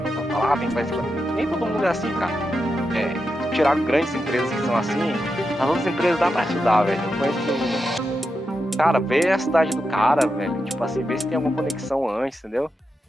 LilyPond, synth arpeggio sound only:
\new Staff \with { instrumentName = "Synth arpeggio sound" } { \time 4/4 \key c \minor \tempo 4 = 121 c'16 bes16 aes'16 g'16 bes16 c'16 c'16 g'16 aes'16 bes16 ees'16 g'16 ees'16 c'16 c'16 g'16 | bes16 bes16 ees'16 g'16 c'16 c'16 c'16 g'16 aes'16 bes16 ees'16 c'16 c'16 c''16 ees'16 c'16 | c'16 bes16 aes'16 g'16 bes16 c'16 c'16 g'16 aes'16 bes16 d'16 g'16 d'16 c'16 c'16 g'16 | bes16 bes16 d'16 g'16 c'16 c'16 c'16 g'16 aes'16 bes16 g'16 c'16 c''16 c'16 c'16 c''16 |
c'16 bes16 g'16 g'16 bes16 c'16 c'16 g'16 g'16 bes16 ees'16 g'16 ees'16 c'16 c'16 g'16 | bes16 bes16 ees'16 g'16 c'16 c'16 c'16 g'16 g'16 bes16 ees'16 c'16 c'16 c''16 ees'16 c'16 | }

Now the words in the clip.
A pessoa fala, ah, tem que fazer. Nem todo mundo é assim, cara. É, tirar grandes empresas que são assim, as outras empresas dá para estudar, velho. Eu conheço. Cara, ver a cidade do cara, velho. Tipo assim, ver se tem alguma conexão antes, entendeu?